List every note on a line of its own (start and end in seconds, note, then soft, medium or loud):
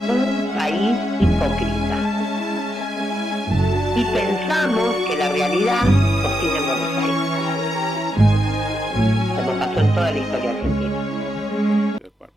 0.00 3.48 G#3 soft
0.00 3.48 C#4 soft
0.00 0.44 E5 medium
0.00 4.24 E5 soft
0.09 0.28 E4 soft
0.29 0.47 C#4 soft
0.47 0.67 G#3 soft
0.47 1.23 F#5 soft
0.66 0.85 C#4 soft
0.85 1.04 E4 soft
1.04 1.23 C#4 soft
1.21 1.84 E1 medium
1.21 1.84 E2 medium
1.21 1.41 G#3 soft
1.21 1.98 G#5 medium
1.43 1.62 C#4 soft
1.62 1.81 E4 soft
1.83 2.01 C#4 soft
1.99 2.20 G#3 soft
1.99 2.76 A5 medium
2.21 2.39 C#4 soft
2.40 2.58 E4 soft
2.61 2.78 C#4 soft
2.76 2.97 G#3 soft
2.76 3.52 G#5 medium
2.99 3.16 C#4 soft
3.15 3.34 E4 soft
3.32 3.52 C#4 soft
3.51 4.13 F#1 medium
3.51 4.14 F#2 medium
3.51 5.80 F#3 soft
3.51 3.70 A3 soft
3.51 5.80 F#4 soft
3.51 4.68 A5 medium
3.72 3.91 D4 soft
3.92 4.10 F#4 soft
4.10 4.29 A4 soft
4.29 4.48 F#4 soft
4.29 5.85 D5 soft
4.48 4.68 D4 soft
4.67 4.87 A3 soft
4.67 5.05 C#6 medium
4.87 5.06 D4 soft
5.05 5.25 F#4 soft
5.05 5.84 D6 medium
5.24 5.44 A4 soft
5.44 5.64 F#4 soft
5.62 5.83 D4 soft
5.83 6.47 G1 medium
5.83 6.47 G2 medium
5.83 8.18 E3 medium
5.83 6.02 C#4 soft
5.83 8.18 C#4 medium
5.83 8.17 C#5 soft
5.83 7.01 D#6 medium
6.02 6.23 E4 soft
6.22 6.42 G4 soft
6.41 6.62 A#4 soft
6.61 6.81 G4 soft
6.80 7.00 E4 soft
6.99 7.20 C#4 soft
6.99 7.40 C#6 medium
7.17 7.38 E4 soft
7.38 7.58 G4 soft
7.38 8.18 A#5 medium
7.57 7.78 A#4 soft
7.76 7.97 G4 soft
7.96 8.17 E4 soft
8.14 8.81 G#1 medium
8.14 8.95 D#3 soft
8.14 8.34 G#3 soft
8.14 8.96 D#4 soft
8.14 8.93 C5 soft
8.14 9.34 G#5 medium
8.18 8.81 G#2 medium
8.35 8.56 C4 soft
8.53 8.75 D#4 soft
8.74 8.95 G#4 soft
8.94 9.62 A1 soft
8.94 9.62 A2 soft
8.94 9.76 F#3 soft
8.94 9.14 A3 soft
8.94 9.76 C#4 soft
8.94 9.77 C#5 soft
9.14 9.35 C#4 soft
9.32 9.55 F#4 soft
9.37 9.79 F#5 medium
9.56 9.77 C#4 soft
9.76 10.47 G#1 soft
9.76 10.48 G#2 soft
9.76 9.97 G#3 soft
9.76 11.98 G#3 soft
9.76 10.64 C4 soft
9.76 11.98 G#4 soft
9.76 10.65 D#5 soft
9.98 10.20 C4 soft
10.20 10.42 D#4 soft
10.42 10.64 C4 soft
10.64 11.34 C#2 soft
10.64 11.35 C#3 soft
10.64 10.85 G#3 soft
10.64 11.98 C#4 soft
10.64 11.98 C#5 soft
10.85 11.07 C#4 soft
11.09 11.30 E4 soft
11.30 11.52 C#4 soft
11.51 11.73 G#3 soft
11.51 11.92 G#3 soft
11.75 11.96 C#4 soft
11.95 11.98 A3 soft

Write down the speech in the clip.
un país hipócrita. Y pensamos que la realidad se cocina en Buenos Aires, como pasó en toda la historia argentina.